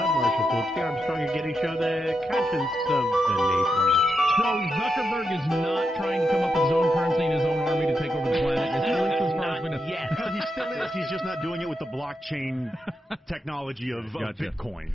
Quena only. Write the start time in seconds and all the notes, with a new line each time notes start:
Already playing: B5
0.49 G5
0.77 F#5 G5
2.33 B5
2.37 A5
2.60 B5
2.86 B5
3.12 D6
3.39 D6
3.65 E6
4.17 D6
4.44 B5
4.70 A5
5.48 G5
5.74 A5
5.94 A5
6.00 G5
6.54 B5
6.74 B5
6.81 A5
7.02 A5
7.10 G5
8.91 E5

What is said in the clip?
I'm Marshall Phillips, the Armstrong and Getty Show, the conscience of the nation. So Zuckerberg is not trying to come up with his own currency and his own army to take over the planet. At least as far as we know. No, he still is. He's just not doing it with the blockchain technology of, of Gotcha. Bitcoin.